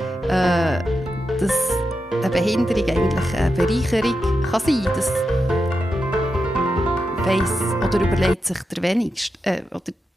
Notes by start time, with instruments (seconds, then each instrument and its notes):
Already playing: upright bass G2, kora C4 E4, balafon C5
0.00 kora C3
0.22 upright bass C2, balafon A#4
0.43 upright bass F2, kora F3
0.64 kora F5
0.85 upright bass C2, balafon A4
1.06 upright bass C2, kora A4
1.29 balafon A4
1.48 upright bass F3, kora C4, balafon C5
1.69 upright bass A#1, balafon A#4, kora A#4
1.91 kora D5
2.12 kora A#2, balafon A#4
2.32 upright bass F2, kora A#4, balafon C5
2.54 kora A#2
2.68 balafon C5
2.74 upright bass A#1, balafon A#4
2.96 upright bass F1, kora F3, balafon A4, calabash thump, calabash click
3.17 kora F5, calabash click
3.29 calabash click
3.38 upright bass C2, balafon G4, calabash thump
3.59 upright bass C2, kora A4, balafon A4, calabash click
3.81 calabash thump
4.01 upright bass A#1, kora C4, balafon F4, calabash click
4.13 calabash click
4.22 upright bass C2, kora C4, balafon G4, calabash thump
4.44 calabash click
4.65 kora C3, calabash thump
4.85 upright bass G2, kora C4, balafon C5, calabash click
5.00 balafon C5
5.07 kora C3, calabash thump
5.15 balafon C5
5.28 upright bass C2, balafon A#4, calabash click
5.39 calabash click
5.49 upright bass F2, kora F3, balafon A4, calabash thump, calabash click
5.70 kora F5, calabash click
5.81 kora E5, calabash click
5.91 upright bass C2, balafon G4, kora D5, calabash thump
6.02 kora C5
6.12 upright bass C2, kora A4 E5, balafon A4, calabash click
6.23 kora D5
6.34 balafon G4, kora C5, calabash thump
6.44 kora A#4
6.55 upright bass F3, kora C4 C5, balafon F4, calabash click
6.65 kora A#4, calabash click
6.76 upright bass A#1, balafon G4, kora A4, calabash thump
6.86 kora F4
6.96 kora G4, calabash click
7.07 kora A4
7.18 kora A#2 A#4, calabash thump
7.28 kora C5
7.39 upright bass F2, kora G4, calabash click
7.50 kora A4
7.60 kora A#2 A#4
7.71 kora C5
7.82 upright bass G1, kora A4, calabash click
7.93 kora F4, calabash click
8.03 upright bass F1, kora F3, calabash thump, calabash click
8.25 balafon A4, kora F5, calabash click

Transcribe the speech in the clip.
äh, dass eine Behinderung eigentlich eine Bereicherung kann sein das weiß oder überlegt sich der wenigste äh, oder